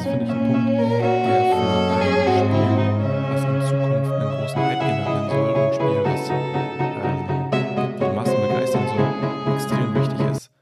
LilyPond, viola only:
\new Staff \with { instrumentName = "Viola" } { \time 6/8 \key fis \mixolydian \tempo 4. = 81 r8 cis'8 cis'8 r8 cis'8 cis'8 | \key cis \minor cis'4. bis4. | cis'2~ cis'8 r8 | e'8 e'8 e'8 e'8 e'8 e'8 |
dis'8 dis'8 dis'8 dis'8 dis'8 dis'8 | gis8 gis8 gis8 gis8 gis8 gis8 | gis8 gis8 gis8 gis8 gis8 gis8 | }